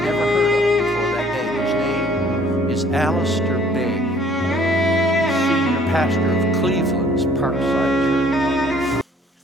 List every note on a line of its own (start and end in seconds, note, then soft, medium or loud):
0.00 1.38 A#1 soft
0.00 1.41 G#3 soft
0.00 1.45 A#3 soft
0.00 1.48 C4 soft
0.00 1.52 D#4 soft
0.05 0.81 G#4 medium
0.80 1.20 F4 medium
1.19 1.59 D#4 medium
1.39 2.26 A#1 soft
1.39 2.18 G#3 soft
1.46 2.30 A#3 soft
1.46 2.31 C4 soft
1.53 2.33 D#4 soft
1.57 2.33 C#4 medium
2.16 2.89 F#2 soft
2.16 2.92 G#3 soft
2.22 2.96 B3 soft
2.26 3.00 C#4 soft
2.26 3.03 E4 soft
2.90 4.39 F#2 soft
2.90 4.42 G#3 soft
2.97 4.46 B3 soft
2.97 4.56 C#4 soft
3.04 3.84 A3 medium
3.04 4.49 E4 soft
3.83 4.19 B3 medium
4.20 4.58 C#4 medium
4.40 5.84 F#2 soft
4.40 5.88 G#3 soft
4.47 5.91 B3 soft
4.47 5.98 E4 soft
4.56 5.31 E4 medium
5.29 5.68 C#4 medium
5.66 6.06 B3 medium
5.85 6.74 F#2 soft
5.85 6.65 G#3 soft
5.92 6.77 B3 soft
5.92 6.71 C#4 soft
5.99 6.80 E4 soft
6.04 6.80 A3 medium
6.62 7.37 C#2 medium
6.66 7.41 G#3 soft
6.66 7.44 C4 soft
6.72 7.48 C#4 soft
6.72 7.51 F4 soft
7.39 9.01 C#2 medium
7.39 9.01 G#3 soft
7.46 8.96 C4 soft
7.46 9.01 C#4 soft
7.52 8.34 C#4 medium
7.52 9.01 F4 soft
8.32 8.72 D#4 medium
8.70 9.01 F4 medium
8.91 9.01 A#1 soft
8.91 9.01 G3 soft
8.98 9.01 C4 soft